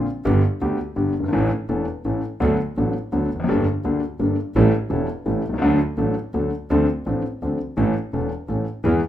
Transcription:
0.25 grand piano G1 G2 D3 G3 B3 G4, double bass G1
0.61 double bass D2, grand piano D2 D3 G3 B3 G4
0.96 grand piano G1 G2 D3 G3 B3 G4, double bass G1
1.15 double bass G1
1.20 grand piano F#1 G1
1.28 grand piano G#1
1.33 double bass A1, grand piano A1 A2 E3 A3 C#4 A4
1.69 grand piano E1 E2 E3 A3 C#4 A4, double bass E1
2.05 grand piano A1 A2 E3 A3 C#4 A4, double bass A1
2.40 grand piano D2 D3 F#3 B3 D4 A4, double bass D2
2.77 double bass A1, grand piano A1 A2 F#3 B3 D4 A4
3.12 grand piano D2 D3 F#3 B3 D4 A4, double bass D2
3.31 double bass F1
3.35 grand piano E2
3.40 grand piano F2
3.44 grand piano F#2
3.48 double bass G1, grand piano G1 G2 G3 A#3 D4 A4
3.84 double bass D2, grand piano D2 D3 G3 A#3 D4 A4
4.19 grand piano G1 G2 G3 A#3 D4 A4, double bass G1
4.56 double bass A1, grand piano A1 A2 G3 C#4 E4 A4
4.90 grand piano E1 E2 G3 C#4 E4 A4, double bass E1
5.26 grand piano A1 A2 G3 C#4 E4 A4, double bass A1
5.44 double bass C2
5.49 grand piano B1
5.54 grand piano C2
5.58 grand piano C#2 D2 D3 F#3 A3
5.62 double bass D2, grand piano D4 A4
5.98 grand piano A1 A2 F#3 A3 D4 A4, double bass A1
6.34 double bass D2, grand piano D2 D3 F#3 A3 D4 A4
6.70 grand piano D2 D3 F3 C4 D4 A4, double bass D2
7.06 double bass A1, grand piano A1 A2 F3 C4 D4 A4
7.42 double bass D2, grand piano D2 D3 F3 C4 D4 A4
7.77 grand piano A1 A2 E3 A3 C#4 A4, double bass A1
8.13 grand piano E1 E2 E3 A3 C#4 A4, double bass E1
8.48 grand piano A1 A2 E3 A3 C#4 A4, double bass A1
8.84 grand piano E2 E3 G#3 B3 G#4, double bass E2

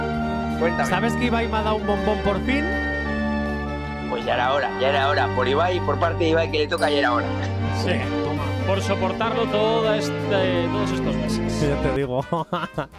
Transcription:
Already playing: double bass section D#2, cello section D#2
0.00 viola section A#3, violin section G4 G5, oboe F5
0.21 viola section G3, violin section D#4 A#5
0.41 viola section A#3, violin section G4 G5
0.61 viola section G3, violin section D#4 A#5, oboe D#5
0.81 viola section A#3, violin section G4 G5
1.02 viola section G3, violin section D#4 A#5
1.22 viola section A#3, violin section G4 G5
1.42 viola section G3, violin section D#4 A#5
1.63 viola section A#3, violin section G4 G5
1.83 double bass section D2, cello section D2, viola section D4, violin section G4 G5, oboe D5
2.24 oboe C5
2.44 viola section D4, violin section G4 G5, oboe A#4
3.05 viola section D4, violin section F#4 A5, oboe D5
3.67 viola section D4, violin section F#4 A5, oboe A4
4.30 double bass section G1, cello section G2, viola section D4, violin section G4 A#5, oboe G4
6.78 double bass section G2, cello section D4, violin section D4 A#4 G5, triangle
6.98 violin section G4 D5
7.18 cello section C4, violin section D4 A#4 G5
7.39 cello section A#3, violin section G4 D5
7.58 violin section D4 A#4 G5
7.79 violin section G4 D5
8.00 violin section D4 A#4 G5, cello section D4, viola section A#4
8.19 violin section G4 D5
8.40 cello section C4, violin section D4 A#4 G5
8.61 cello section A#3, violin section G4 D5, viola section D5
8.81 violin section D4 A#4 G5, viola section C5
9.02 violin section G4 D5, viola section A#4
9.22 double bass section A1, violin section C4 A4 C5, cello section C4, viola section A4
9.42 violin section D#4 C5 D#5
9.63 violin section C4 A4 C5, cello section D#4
9.83 cello section D4, violin section D#4 C5 D#5
10.04 violin section C4 A4 C5
10.24 cello section C4, violin section D#4 C5 D#5
10.44 cello section C4, violin section C4 A4 C5, viola section F4
10.64 viola section D#4, violin section D#4 C5 D#5
10.86 violin section C4 A4 C5, viola section G4
11.05 cello section A3, violin section D#4 C5 D#5, viola section F4
11.26 violin section C4 A4 C5
11.47 violin section D#4 C5 D#5
11.66 double bass section C2, cello section C4, viola section D#4, violin section D#4 A#4 C5
11.87 violin section G4 C5 D#5

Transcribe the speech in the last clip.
Cuéntame. ¿Sabes que Ibai me ha dado un bombón por fin? Pues ya era hora, ya era hora. Por Ibai, por parte de Ibai que le toca, ya era hora. Sí. Toma. Por soportarlo toda este, todos estos meses. Ya te digo.